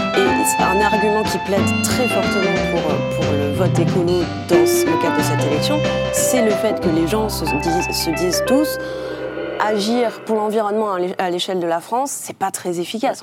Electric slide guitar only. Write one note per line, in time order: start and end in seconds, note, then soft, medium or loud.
5.84 6.15 D5 medium
6.16 6.36 D5 medium
6.37 6.48 E5 medium
6.49 6.75 E5 medium
7.47 7.67 A5 medium
7.67 7.79 G5 medium
7.80 8.00 A5 medium
8.00 8.13 G5 medium
8.13 8.33 E5 medium
8.33 8.45 D5 medium
8.47 10.21 C5 medium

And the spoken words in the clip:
Et un argument qui plaide très fortement pour, pour le vote écolo dans le cadre de cette élection, c'est le fait que les gens se disent, se disent tous agir pour l'environnement à l'é- à l'échelle de la France, c'est pas très efficace.